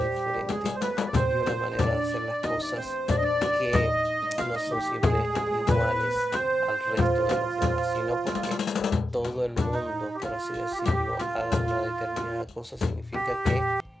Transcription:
Already playing: oud G3, accordion G4
0.00 riq
0.16 riq, darbuka ka
0.33 oud G3
0.49 oud G#3, accordion G#4, riq, darbuka tek, frame drum
0.65 riq, darbuka ka
0.75 accordion C5
0.81 oud B3, accordion B4, riq, darbuka tek
0.97 riq, darbuka ka
1.07 accordion D5
1.13 oud C4, accordion C5, riq, darbuka dum, frame drum
1.46 riq, darbuka tek, frame drum
1.72 oud D#4
1.78 oud D4, accordion D5, riq, darbuka dum, frame drum
1.95 darbuka ka
2.11 riq, darbuka ka
2.43 oud D#4, accordion D#5, riq, darbuka tek, frame drum
2.61 accordion D5, darbuka ka
2.76 oud C4, accordion C5
3.08 oud D4, accordion D5, riq, darbuka dum, frame drum
3.17 accordion D#5
3.23 oud D4, accordion D5
3.41 riq, darbuka tek, frame drum
3.73 oud D#4, accordion D#5, riq, darbuka dum, frame drum
3.90 darbuka ka
4.05 riq
4.22 oud D#4
4.38 oud F4, accordion F5, riq, darbuka tek, frame drum
4.54 oud D#4, accordion D#5, darbuka ka
4.70 accordion G4
5.03 oud G#3, accordion G#4, riq, darbuka dum, frame drum
5.10 oud G#3
5.17 oud G#3
5.25 oud G#3
5.33 oud G#3, riq, darbuka tek, frame drum
5.40 oud G#3
5.46 oud G#3
5.54 oud G#3
5.67 oud B3, accordion B4, riq, darbuka dum, frame drum
5.74 oud C4
5.80 oud B3
5.85 darbuka ka
6.00 riq, darbuka ka
6.15 oud B3
6.32 oud C4, accordion C5, riq, darbuka tek, frame drum
6.50 darbuka ka
6.97 oud F3, accordion F4, riq, darbuka dum, frame drum
7.29 riq, darbuka tek, frame drum
7.62 riq, darbuka dum, frame drum
7.78 riq, darbuka ka
7.95 riq, darbuka ka
8.27 riq, darbuka tek, frame drum
8.35 riq
8.43 riq, darbuka ka
8.51 riq
8.59 riq, darbuka tek
8.67 riq
8.75 riq, darbuka ka
8.84 riq
8.92 riq, darbuka dum, frame drum
9.25 riq, darbuka tek, frame drum
9.56 accordion D4, riq, darbuka dum, frame drum
9.73 accordion D#4, riq
9.89 darbuka ka
10.15 accordion G4
10.22 accordion F4, riq, darbuka tek, frame drum
10.39 darbuka ka
10.54 riq
10.71 accordion G4
10.78 accordion F4
10.84 accordion G4, riq, darbuka dum, frame drum
11.19 accordion F4, riq, darbuka tek, frame drum
11.52 riq, darbuka dum, frame drum
11.68 riq
11.84 darbuka ka
12.16 riq, darbuka tek, frame drum
12.32 darbuka ka
12.48 riq, darbuka ka
12.81 riq, darbuka dum, frame drum
13.13 accordion G4, darbuka tek, frame drum
13.45 riq, darbuka dum, frame drum

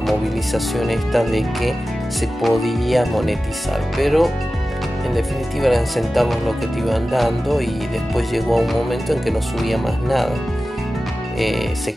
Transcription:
Already playing: fretless electric bass B1, analog synth pad A3 B3 D4, cello B3, kora B3 F#4 A4 B4
0.08 kora A3, clap, high bongo, high conga, low conga, shaker
0.25 kora B4, shaker
0.37 kora A3, cello D4, kick, claves, shaker
0.55 kora A4, low conga, shaker
0.67 kora F#4, cello G#4, shaker
0.84 kora B4, high conga, claves, shaker
0.97 fretless electric bass B1, kora F#4, kick, shaker
1.14 kora A4, shaker
1.27 fretless electric bass B1, kora B3, claves, shaker
1.44 kora F#4, cello F#4, low conga, shaker
1.56 kora A3, kick, clap, high bongo, shaker
1.73 kora B4, claves, shaker
1.86 kora A3, cello E4, high bongo, shaker
2.03 kora A4, shaker
2.16 cello D4, kora F#4, kick, claves, shaker
2.33 kora B4, shaker
2.45 kora F#4, clap, high conga, shaker
2.62 kora A4, claves, shaker
2.75 kora B3, cello D4, kick, shaker
2.92 kora F#4, high bongo, high conga, low conga, shaker
3.05 fretless electric bass E2, kora A3, cello C#4, high bongo, claves, shaker
3.13 cello B3
3.21 fretless electric bass E2, cello C#4, kora B4, low conga, shaker
3.35 fretless electric bass F#1, analog synth pad F#3 C#4 A4 G#5, kora A3, kick, shaker
3.51 kora A4, claves, shaker
3.64 fretless electric bass F#1, kora F#4, shaker
3.81 cello E4, kora C#5, shaker
3.94 kora F#4, kick, clap, claves, shaker
4.11 kora A4, shaker
4.24 kora C#4, cello F#4, high bongo, high conga, shaker
4.41 kora F#4, claves, shaker
4.53 fretless electric bass F#1, kora A3, kick, shaker
4.70 kora C#5, shaker
4.83 kora A3, clap, high bongo, high conga, low conga, claves, shaker
5.00 kora A4, shaker
5.13 cello C#4, kora F#4, kick, shaker
5.30 kora C#5, low conga, claves, shaker
5.43 cello E4, kora F#4, shaker
5.59 kora A4, high conga, shaker
5.72 fretless electric bass C#2, analog synth pad C#3 G#3 E4, kora B3, kick, claves, shaker
5.89 kora E4, shaker
6.02 fretless electric bass C#2, kora G#3, cello C#4, shaker
6.19 kora B4, low conga, claves, shaker
6.32 kora G#3, kick, clap, high bongo, shaker
6.49 kora G#4, shaker
6.61 cello B3, kora E4, high bongo, high conga, claves, shaker
6.79 kora B4, shaker
6.91 kora E4, kick, shaker
7.08 kora G#4, claves, shaker
7.21 fretless electric bass B1, kora B3, clap, high conga, shaker
7.38 kora E4, shaker
7.50 kora G#3, cello B3, kick, claves, shaker
7.67 kora B4, high bongo, high conga, low conga, shaker
7.80 kora G#3, cello E4, high bongo, shaker
7.97 kora G#4, low conga, claves, shaker
8.10 fretless electric bass B1, analog synth pad A3 B3 D4, kora F#4, kick, claves, shaker
8.27 kora B4, shaker
8.40 fretless electric bass B1, kora F#4, shaker
8.57 cello D4, kora A4, claves, shaker
8.69 kora B3, kick, clap, shaker
8.87 kora F#4, shaker
8.99 kora A3, cello C#4, high bongo, high conga, claves, shaker
9.17 kora B4, shaker
9.29 fretless electric bass B1, kora A3, cello B3, kick, shaker
9.46 kora A4, claves, shaker
9.59 kora F#4, clap, high bongo, high conga, low conga, shaker
9.76 kora B4, shaker
9.88 cello D4, kora F#4, kick, claves, shaker
10.06 kora A4, low conga, shaker
10.18 kora B3, cello G#4, shaker
10.35 kora F#4, high conga, claves, shaker
10.48 fretless electric bass B1, kora A3, kick, shaker
10.65 kora B4, shaker
10.77 fretless electric bass B1, kora A3, claves, shaker
10.94 cello F#4, kora A4, low conga, shaker
11.07 kora F#4, kick, clap, high bongo, shaker
11.24 kora B4, claves, shaker
11.37 cello E4, kora F#4, high bongo, shaker
11.54 kora A4, shaker
11.66 kora B3, cello D4, kick, claves, shaker
11.84 kora F#4, shaker

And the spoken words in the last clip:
movilización esta de que se podía monetizar, pero en definitiva eran centavos lo que te iban dando y después llegó a un momento en que no subía más nada. Eh, se